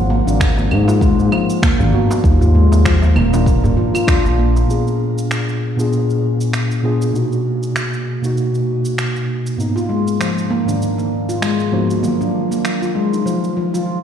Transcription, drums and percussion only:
0.28 shaker medium
0.40 finger snap medium
0.40 kick medium
0.40 shaker medium
0.57 darbuka ka soft
0.57 shaker soft
0.71 claves medium
0.88 darbuka tek medium
0.88 shaker medium
1.01 kick medium
1.01 darbuka ka soft
1.01 shaker medium
1.19 shaker soft
1.32 darbuka ka medium
1.32 claves medium
1.50 shaker medium
1.63 finger snap loud
1.63 kick medium
1.63 shaker medium
1.80 darbuka dum medium
1.80 shaker soft
1.93 darbuka dum medium
2.10 darbuka ka soft
2.10 darbuka tek medium
2.10 shaker medium
2.24 kick loud
2.24 shaker medium
2.41 darbuka dum medium
2.41 shaker soft
2.72 darbuka ka soft
2.72 darbuka tek medium
2.72 shaker medium
2.85 finger snap loud
2.85 kick medium
2.85 shaker medium
3.02 darbuka ka medium
3.02 darbuka tek medium
3.02 shaker soft
3.16 claves medium
3.34 darbuka tek medium
3.34 shaker medium
3.46 kick loud
3.46 shaker medium
3.64 darbuka dum medium
3.64 shaker soft
3.95 darbuka ka soft
3.95 claves medium
3.95 shaker medium
4.08 finger snap loud
4.08 kick loud
4.08 shaker soft
4.25 darbuka ka medium
4.25 shaker soft
4.56 darbuka ka medium
4.56 shaker medium
4.70 shaker medium
4.87 shaker soft
5.18 shaker medium
5.31 finger snap medium
5.31 shaker soft
5.49 shaker soft
5.79 shaker medium
5.93 shaker soft
6.10 shaker soft
6.41 shaker medium
6.53 finger snap medium
6.53 shaker soft
6.71 shaker soft
7.02 shaker medium
7.15 shaker medium
7.32 shaker soft
7.63 shaker medium
7.76 finger snap medium
7.76 shaker soft
7.94 shaker soft
8.24 shaker medium
8.37 shaker soft
8.55 shaker soft
8.85 shaker medium
8.98 finger snap medium
8.98 shaker medium
9.16 shaker soft
9.46 shaker medium
9.60 shaker soft
9.77 shaker soft
10.07 shaker medium
10.21 finger snap medium
10.21 shaker medium
10.38 shaker soft
10.69 shaker medium
10.82 shaker medium
10.99 shaker soft
11.29 shaker medium
11.42 finger snap medium
11.42 shaker medium
11.60 shaker soft
11.90 shaker medium
12.04 shaker medium
12.21 shaker soft
12.52 shaker medium
12.65 finger snap medium
12.65 shaker medium
12.83 shaker soft
13.13 shaker medium
13.27 shaker medium
13.44 shaker soft
13.75 shaker medium

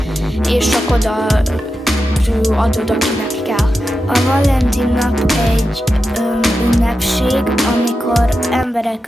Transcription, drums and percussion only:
0.16 closed hi-hat medium
0.45 closed hi-hat medium
0.73 snare loud
0.73 closed hi-hat medium
0.89 kick loud
1.02 closed hi-hat medium
1.30 kick loud
1.30 closed hi-hat medium
1.46 closed hi-hat medium
1.59 cross-stick medium
1.87 snare loud
1.87 closed hi-hat medium
2.16 kick loud
2.16 closed hi-hat medium
2.45 closed hi-hat medium
2.73 closed hi-hat medium
3.02 snare loud
3.02 closed hi-hat medium
3.30 closed hi-hat medium
3.59 kick loud
3.59 closed hi-hat medium
3.75 closed hi-hat medium
3.87 cross-stick soft
3.87 closed hi-hat medium
4.16 snare loud
4.16 closed hi-hat medium
4.44 kick loud
4.44 closed hi-hat medium
4.61 kick medium
4.73 closed hi-hat medium
5.02 closed hi-hat medium
5.18 closed hi-hat soft
5.30 snare loud
5.30 closed hi-hat medium
5.47 kick loud
5.59 closed hi-hat medium
5.87 kick loud
5.87 closed hi-hat medium
6.04 closed hi-hat medium
6.16 cross-stick soft
6.16 closed hi-hat medium
6.44 snare loud
6.44 closed hi-hat medium
6.73 kick loud
6.73 closed hi-hat medium
7.02 closed hi-hat medium
7.30 closed hi-hat medium
7.59 snare loud
7.59 closed hi-hat medium
7.87 closed hi-hat medium
8.16 kick loud
8.16 closed hi-hat medium
8.32 closed hi-hat medium
8.45 cross-stick medium
8.45 closed hi-hat medium

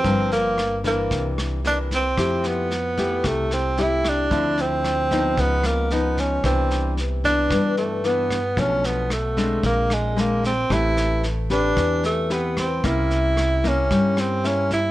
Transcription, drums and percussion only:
0.04 kick medium
0.04 snare soft
0.31 snare soft
0.58 cross-stick medium
0.58 snare soft
0.84 kick soft
0.84 snare soft
1.11 kick medium
1.11 snare soft
1.38 cross-stick medium
1.38 snare soft
1.65 snare soft
1.91 kick soft
1.91 snare soft
2.17 kick medium
2.17 cross-stick medium
2.17 snare soft
2.44 snare soft
2.71 snare soft
2.97 kick soft
2.97 snare soft
3.24 kick medium
3.24 cross-stick medium
3.24 snare soft
3.51 snare soft
3.77 snare soft
4.04 kick soft
4.04 cross-stick medium
4.04 snare soft
4.31 kick medium
4.31 snare soft
4.58 snare soft
4.84 cross-stick medium
4.84 snare soft
5.11 kick soft
5.11 snare soft
5.37 kick medium
5.37 snare soft
5.63 cross-stick medium
5.63 snare soft
5.90 snare soft
6.17 kick soft
6.17 snare soft
6.44 kick medium
6.44 cross-stick medium
6.44 snare soft
6.71 snare soft
6.97 snare soft
7.24 kick soft
7.24 snare soft
7.50 kick medium
7.50 cross-stick medium
7.50 snare soft
7.77 snare soft
8.04 snare soft
8.30 kick soft
8.30 cross-stick medium
8.30 snare soft
8.57 kick medium
8.57 snare soft
8.84 snare soft
9.10 cross-stick medium
9.10 snare soft
9.37 kick soft
9.37 snare soft
9.63 kick medium
9.63 snare soft
9.90 cross-stick medium
9.90 snare soft
10.18 snare soft
10.44 kick soft
10.44 snare soft
10.70 kick medium
10.70 cross-stick medium
10.70 snare soft
10.97 snare soft
11.23 snare soft
11.50 kick soft
11.50 snare soft
11.77 kick medium
11.77 cross-stick medium
11.77 snare soft
12.03 snare soft
12.30 snare soft
12.57 kick soft
12.57 cross-stick medium
12.57 snare soft
12.84 kick medium
12.84 snare soft
13.11 snare soft
13.37 cross-stick medium
13.37 snare soft
13.64 kick soft
13.64 snare soft
13.91 kick medium
13.91 snare soft
14.17 cross-stick medium
14.17 snare soft
14.44 snare soft
14.71 kick soft
14.71 snare soft

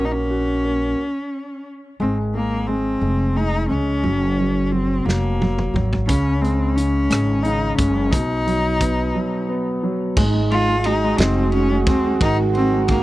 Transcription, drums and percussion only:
5.09 snare medium
5.42 high tom medium
5.59 mid tom medium
5.76 mid tom medium
5.93 floor tom medium
6.09 kick loud
6.09 closed hi-hat medium
6.44 closed hi-hat soft
6.77 closed hi-hat medium
7.10 cross-stick loud
7.10 closed hi-hat medium
7.45 closed hi-hat soft
7.78 kick medium
7.78 closed hi-hat medium
8.13 kick loud
8.13 closed hi-hat medium
8.47 closed hi-hat soft
8.81 kick medium
8.81 closed hi-hat medium
10.17 kick loud
10.17 crash loud
10.51 ride soft
10.84 ride medium
11.18 snare loud
11.18 ride medium
11.52 ride soft
11.86 kick loud
11.86 ride medium
12.21 kick loud
12.21 ride medium
12.55 ride soft
12.88 kick medium
12.88 ride medium

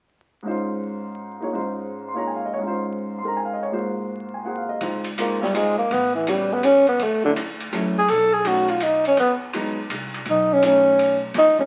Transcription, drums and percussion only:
4.81 kick soft
4.81 ride soft
5.04 ride soft
5.18 hi-hat pedal medium
5.18 ride medium
5.42 snare soft
5.54 hi-hat pedal soft
5.54 ride medium
5.91 kick soft
5.91 ride soft
6.27 hi-hat pedal medium
6.27 ride medium
6.63 hi-hat pedal medium
6.63 ride medium
6.87 ride soft
6.99 kick soft
6.99 ride soft
7.36 hi-hat pedal soft
7.36 ride medium
7.60 ride soft
7.73 hi-hat pedal medium
7.73 ride medium
8.08 kick soft
8.08 ride medium
8.45 hi-hat pedal soft
8.45 ride medium
8.68 ride soft
8.80 hi-hat pedal medium
8.80 ride medium
9.05 ride soft
9.17 kick soft
9.17 ride medium
9.53 hi-hat pedal medium
9.53 ride medium
9.90 hi-hat pedal soft
9.90 ride medium
10.14 ride soft
10.25 kick soft
10.25 ride soft
10.62 hi-hat pedal medium
10.62 ride medium
10.99 ride medium
11.34 kick soft
11.34 snare soft
11.34 ride medium
11.59 kick soft

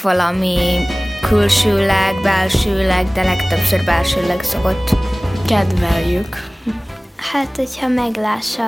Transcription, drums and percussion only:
0.56 kick soft
0.56 open hi-hat soft
0.90 snare medium
0.90 closed hi-hat medium
1.10 open hi-hat soft
1.23 kick soft
1.23 open hi-hat soft
1.56 snare medium
1.56 closed hi-hat soft
1.77 open hi-hat soft
1.90 kick soft
1.90 open hi-hat soft
2.24 snare medium
2.24 closed hi-hat medium
2.35 snare soft
2.44 snare soft
2.44 open hi-hat soft
2.57 kick soft
2.57 open hi-hat soft
2.90 snare medium
2.90 closed hi-hat soft
3.11 open hi-hat soft
3.24 kick soft
3.24 open hi-hat soft
3.57 snare medium
3.57 closed hi-hat medium
3.78 open hi-hat soft
3.90 kick soft
3.90 open hi-hat soft
4.24 snare medium
4.24 closed hi-hat medium
4.57 kick soft
4.57 open hi-hat soft
4.90 snare soft
5.01 snare soft
5.12 snare medium
5.23 floor tom medium
5.34 snare medium
5.45 snare medium
5.56 snare soft
5.77 kick medium
5.77 crash medium
5.90 kick medium
5.90 snare medium
5.90 crash medium

